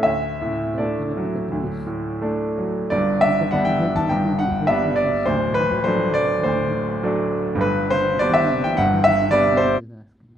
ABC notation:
X:1
M:4/4
L:1/16
Q:1/4=102
K:D
V:1 name="Grand piano"
e4 d8 z4 | [K:G] d2 e2 f g2 a g2 f2 e2 d2 | c2 B2 c2 d2 c6 z2 | B2 c2 d e2 g f2 e2 d2 c2 |]
V:2 name="Grand piano" clef=bass
D,,2 A,,2 [A,D]2 F,2 D,,2 A,,2 [A,D]2 F,2 | [K:G] [G,,,G,,]4 [G,B,D]4 [G,,,G,,]4 [G,B,D]4 | [D,,,D,,]4 [F,A,D]4 [D,,,D,,]4 [F,A,D]4 | [G,,,G,,]4 [G,B,D]4 [G,,,G,,]4 [G,B,D]4 |]